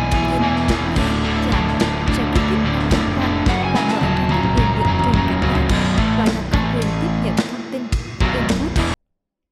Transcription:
Already playing: fingered electric bass B1, overdriven electric guitar E2 B2 E3, lead electric guitar G#5
0.11 overdriven electric guitar E2 B2 E3, kick, ride bell
0.39 fingered electric bass E2, overdriven electric guitar E2 B2 E3
0.56 snare
0.68 overdriven electric guitar E2 B2 E3, kick, snare, ride bell
0.81 fingered electric bass E1
0.96 fingered electric bass D1, overdriven electric guitar D2 A2 D3, kick, crash
1.24 overdriven electric guitar D2 A2 D3
1.52 overdriven electric guitar D2 A2 D3, kick
1.68 snare
1.80 fingered electric bass D1, overdriven electric guitar D2 A2 D3, snare, ride bell
2.06 overdriven electric guitar D2 A2 D3, kick
2.22 fingered electric bass D2
2.35 overdriven electric guitar D2 A2 D3, kick, ride bell
2.64 fingered electric bass D1, overdriven electric guitar D2 A2 D3
2.79 snare
2.91 overdriven electric guitar D2 A2 D3, kick, snare, ride bell
3.05 fingered electric bass F1
3.20 overdriven electric guitar D2 A2 D3
3.46 fingered electric bass F#1, overdriven electric guitar F#2 C#3 F#3, lead electric guitar F#5, kick, snare
3.64 lead electric guitar G#5
3.74 overdriven electric guitar F#2 C#3 F#3, snare
3.88 lead electric guitar A5, snare
4.01 fingered electric bass D#1, overdriven electric guitar F#2 C#3 F#3, high tom
4.29 overdriven electric guitar F#2 C#3 F#3, lead electric guitar A#5, high tom
4.43 fingered electric bass C#1, mid tom
4.57 overdriven electric guitar F#2 C#3 F#3, kick, mid tom
4.85 fingered electric bass E1, overdriven electric guitar F#2 C#3 F#3, mid tom
4.99 mid tom
5.13 fingered electric bass D#1, overdriven electric guitar F#2 C#3 F#3, kick, mid tom
5.41 fingered electric bass C#1, overdriven electric guitar F#2 C#3 F#3, floor tom
5.55 floor tom
5.69 fingered electric bass B0, overdriven electric guitar B1 F#2 B2, kick, crash
5.98 fingered electric bass A1, overdriven electric guitar A2 E3 A3, kick
6.25 fingered electric bass B0, overdriven electric guitar B1 F#2, snare, ride bell
6.53 fingered electric bass A1, overdriven electric guitar A2 E3 A3, kick
6.82 ride bell
7.37 snare, ride bell
7.92 kick, ride bell
8.20 fingered electric bass B0, overdriven electric guitar B1 F#2 B2, kick
8.48 fingered electric bass B0, overdriven electric guitar B1 F#2, snare, ride bell
8.76 fingered electric bass E1, overdriven electric guitar E2 B2 E3, kick, crash

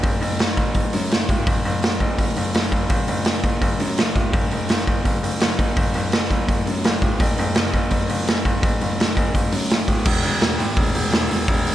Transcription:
0.03 grand piano F#1, kick, open hi-hat
0.22 grand piano F#1, open hi-hat
0.39 grand piano F#1, snare, open hi-hat
0.57 grand piano F#1, kick, open hi-hat
0.74 grand piano F#1, kick, open hi-hat
0.93 grand piano F#2, open hi-hat
1.11 grand piano F#1, snare, open hi-hat
1.29 grand piano C#1, kick, open hi-hat
1.47 grand piano F#1, kick, open hi-hat
1.65 grand piano F#1, open hi-hat
1.83 grand piano F#1, snare, open hi-hat
2.00 grand piano F#1, kick, open hi-hat
2.18 grand piano F#1, kick, open hi-hat
2.36 grand piano F#1, open hi-hat
2.54 grand piano F#1, snare, open hi-hat
2.72 grand piano F#1, kick, open hi-hat
2.90 grand piano F#1, kick, open hi-hat
3.08 grand piano F#1, open hi-hat
3.25 grand piano F#1, snare, open hi-hat
3.44 grand piano F#1, kick, open hi-hat
3.62 grand piano F#1, kick, open hi-hat
3.80 grand piano F#2, open hi-hat
3.98 grand piano F#1, snare, open hi-hat
4.15 grand piano C#1, kick, open hi-hat
4.33 grand piano F#1, kick, open hi-hat
4.51 grand piano F#1, open hi-hat
4.69 grand piano F#1, snare, open hi-hat
4.80 snare
4.87 grand piano F#1, kick, open hi-hat
5.05 grand piano F#1, kick, open hi-hat
5.23 grand piano F#1, open hi-hat
5.40 grand piano F#1, snare, open hi-hat
5.59 grand piano F#1, kick, open hi-hat
5.77 grand piano F#1, kick, open hi-hat
5.94 grand piano F#1, open hi-hat
6.12 grand piano F#1, snare, open hi-hat
6.30 grand piano F#1, kick, open hi-hat
6.48 grand piano F#1, kick, open hi-hat
6.67 grand piano F#2, open hi-hat
6.84 grand piano F#1, snare, open hi-hat
7.02 grand piano C#1, kick, open hi-hat
7.20 grand piano F#1, kick, open hi-hat
7.38 grand piano F#1, open hi-hat
7.55 grand piano F#1, snare, open hi-hat
7.66 snare
7.74 grand piano F#1, kick, open hi-hat
7.91 grand piano F#1, kick, open hi-hat
8.09 grand piano F#1, open hi-hat
8.27 grand piano F#1, snare, open hi-hat
8.45 grand piano F#1, kick, open hi-hat
8.63 grand piano F#1, kick, open hi-hat
8.81 grand piano F#1, open hi-hat
9.00 grand piano F#1, snare, open hi-hat
9.17 grand piano F#1, kick, open hi-hat
9.34 grand piano F#1, kick, open hi-hat
9.52 grand piano F#2, open hi-hat
9.70 grand piano F#1, snare, open hi-hat
9.88 grand piano C#1, kick, open hi-hat
10.05 grand piano E1, kick, crash
10.23 grand piano E1, open hi-hat
10.41 grand piano E1, snare, open hi-hat
10.58 grand piano G#1, open hi-hat
10.76 grand piano E1, kick, open hi-hat
10.95 grand piano E1, open hi-hat
11.12 grand piano E1, snare, open hi-hat
11.29 grand piano E1, open hi-hat
11.48 grand piano E1, kick, open hi-hat
11.67 open hi-hat

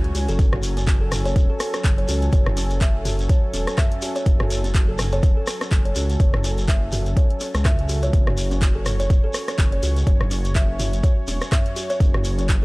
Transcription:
Already playing: detuned saw bass C#2, analog synth pad F#3 C#4 C#5 G#5
0.04 closed hi-hat
0.15 detuned saw bass C#2, kalimba F#4, open hi-hat, shekere
0.29 detuned saw bass F#1, kalimba A4, closed hi-hat, shekere
0.39 detuned saw bass F#1, analog synth pad A4, kick, closed hi-hat, shekere
0.53 kalimba F#4, cross-stick, mid tom
0.63 open hi-hat, shekere
0.77 kalimba C#4, closed hi-hat, shekere
0.87 kick, clap, closed hi-hat
1.01 kalimba A4
1.12 cross-stick, mid tom, open hi-hat, shekere
1.25 kalimba C#5, closed hi-hat, shekere
1.36 detuned saw bass E1, kick, closed hi-hat, shekere
1.50 kalimba A4
1.60 cross-stick, open hi-hat, shekere
1.73 kalimba C#4, cross-stick, closed hi-hat, shekere
1.84 detuned saw bass F#1, kick, clap, closed hi-hat, shekere
1.98 kalimba C#5, closed hi-hat
2.08 detuned saw bass C#2, kalimba F#4, open hi-hat, shekere
2.22 closed hi-hat, shekere
2.32 detuned saw bass F#1, kalimba C#5, kick, closed hi-hat, shekere
2.46 cross-stick, mid tom
2.57 kalimba C#4, open hi-hat, shekere
2.70 closed hi-hat, shekere
2.81 kalimba E5, kick, clap, closed hi-hat, shekere
3.05 kalimba F#4, mid tom, open hi-hat, shekere
3.19 closed hi-hat, shekere
3.29 kalimba C#5, kick, closed hi-hat, shekere
3.54 detuned saw bass E1, kalimba C#4, open hi-hat, shekere
3.67 cross-stick, closed hi-hat, shekere
3.78 kalimba E5, kick, cross-stick, clap, closed hi-hat, mid tom, shekere
3.92 closed hi-hat
4.02 kalimba F#4, open hi-hat, shekere
4.15 kalimba C#5, closed hi-hat, shekere
4.26 detuned saw bass F#1, kick, closed hi-hat, shekere
4.40 kalimba F#4, cross-stick, mid tom
4.50 open hi-hat, shekere
4.64 kalimba C#4, closed hi-hat, shekere
4.75 kick, clap, closed hi-hat, shekere
4.88 kalimba A4
4.99 cross-stick, mid tom, open hi-hat, shekere
5.12 kalimba C#5, closed hi-hat, shekere
5.23 detuned saw bass E1, kick, closed hi-hat, shekere
5.37 kalimba A4
5.47 cross-stick, open hi-hat, shekere
5.61 kalimba C#4, cross-stick, closed hi-hat, shekere
5.71 detuned saw bass F#1, kick, clap, closed hi-hat, shekere
5.85 kalimba C#5, closed hi-hat
5.95 detuned saw bass C#2, kalimba F#4, open hi-hat, shekere
6.09 closed hi-hat, shekere
6.20 detuned saw bass F#1, kalimba C#5, kick, closed hi-hat, shekere
6.34 cross-stick, mid tom
6.44 kalimba C#4, open hi-hat, shekere
6.58 closed hi-hat, shekere
6.68 kalimba E5, kick, clap, closed hi-hat, shekere
6.92 kalimba F#4, mid tom, open hi-hat, shekere
7.06 closed hi-hat, shekere
7.17 kalimba C#5, kick, closed hi-hat, shekere
7.30 closed hi-hat
7.40 kalimba C#4, open hi-hat, shekere
7.55 detuned saw bass C#2, cross-stick, closed hi-hat, shekere
7.65 kalimba E5, kick, cross-stick, clap, closed hi-hat, mid tom, shekere
7.79 closed hi-hat
7.89 kalimba F#4, open hi-hat, shekere
8.02 kalimba C#5, closed hi-hat, shekere
8.13 detuned saw bass F#1, analog synth pad C#5, kick, closed hi-hat, shekere
8.27 kalimba F#4, cross-stick, mid tom
8.38 open hi-hat, shekere
8.51 kalimba C#4, closed hi-hat, shekere
8.61 kick, clap, closed hi-hat, shekere
8.75 kalimba A4
8.86 cross-stick, mid tom, open hi-hat, shekere
9.00 kalimba C#5, closed hi-hat, shekere
9.10 detuned saw bass E1, kick, closed hi-hat, shekere
9.24 kalimba A4
9.34 cross-stick, open hi-hat, shekere
9.48 kalimba C#4, cross-stick, closed hi-hat, shekere
9.58 detuned saw bass F#1, kick, clap, closed hi-hat, shekere
9.72 kalimba C#5, closed hi-hat
9.83 detuned saw bass C#2, kalimba F#4, open hi-hat, shekere
9.96 closed hi-hat, shekere
10.07 detuned saw bass F#1, kalimba C#5, kick, closed hi-hat
10.21 cross-stick, mid tom
10.31 kalimba C#4, open hi-hat, shekere
10.45 closed hi-hat, shekere
10.55 kalimba E5, kick, clap, closed hi-hat, shekere
10.79 kalimba F#4, mid tom, open hi-hat, shekere
10.93 closed hi-hat, shekere
11.03 kalimba C#5, kick, closed hi-hat, shekere
11.27 detuned saw bass E1, kalimba C#4, open hi-hat, shekere
11.41 cross-stick, closed hi-hat, shekere
11.52 kalimba E5, kick, cross-stick, clap, closed hi-hat, mid tom, shekere
11.66 closed hi-hat
11.76 kalimba F#4, open hi-hat, shekere
11.90 kalimba C#5, closed hi-hat, shekere
12.00 detuned saw bass F#1, kick, closed hi-hat, shekere
12.14 kalimba F#4, cross-stick, mid tom
12.24 open hi-hat, shekere
12.38 kalimba C#4, closed hi-hat, shekere
12.49 kick, clap, closed hi-hat, shekere

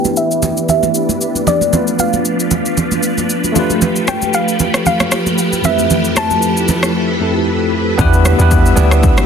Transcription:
Already playing: string machine E3 D4 G4 B4, tine electric piano B3 D4 E4 G4 B4
0.05 high conga, shaker
0.17 synth pluck E5, shaker
0.31 shaker
0.43 high conga, low conga, shaker
0.57 shaker
0.69 synth pluck E5, low conga, shaker
0.83 high conga, shaker
0.94 shaker
1.09 high conga, shaker
1.21 shaker
1.35 high conga, shaker
1.47 synth pluck D5, low conga, shaker
1.61 high conga, shaker
1.70 string machine F3 F4, tine electric piano A3 B3 D4, low conga, shaker
1.75 tine electric piano F4 B4
1.87 shaker
1.99 synth pluck F5, high conga, shaker
2.13 high conga, shaker
2.25 shaker
2.40 shaker
2.51 high conga, low conga, shaker
2.66 shaker
2.77 low conga, shaker
2.91 high conga, shaker
3.03 shaker
3.18 high conga, shaker
3.30 shaker
3.44 high conga, shaker
3.52 string machine F3 A3 G4, tine electric piano A3 D4 F4, low conga, shaker
3.57 tine electric piano G4 B4
3.70 high conga, shaker
3.82 low conga, shaker
3.96 shaker
4.08 synth pluck G5, cross-stick, high conga, shaker
4.22 high conga, shaker
4.34 synth pluck F5, shaker
4.48 shaker
4.60 high conga, low conga, shaker
4.74 cross-stick, shaker
4.86 synth pluck F5, low conga, shaker
5.00 cross-stick, high conga, shaker
5.12 cross-stick, shaker
5.26 high conga, shaker
5.38 shaker
5.53 high conga, shaker
5.61 tine electric piano F2 G3 C4, string machine E4, synth pluck E5, low conga, shaker
5.65 tine electric piano A3 E4 G4 B4
5.78 high conga, shaker
5.90 low conga, shaker
6.04 shaker
6.16 synth pluck A5, cross-stick, high conga, shaker
6.31 high conga, shaker
6.42 shaker
6.57 shaker
6.68 high conga, low conga, shaker
6.83 cross-stick, shaker
7.19 tine electric piano F2 A3 C4 E4 G4 A4
7.97 log drum bass E2, string machine D3 G3 B4 E5, tine electric piano B3 D4 E4 G4 B4, kick, low conga, shaker
8.13 shaker
8.25 cross-stick, high conga, shaker
8.38 log drum bass E2, tine electric piano B3 D4 E4 G4 B4, high conga, shaker
8.51 kick, shaker
8.66 shaker
8.76 log drum bass D2, tine electric piano B3 D4 E4 G4 D5, high conga, low conga, shaker
8.91 cross-stick, shaker
9.03 kick, low conga, shaker
9.18 cross-stick, high conga, shaker

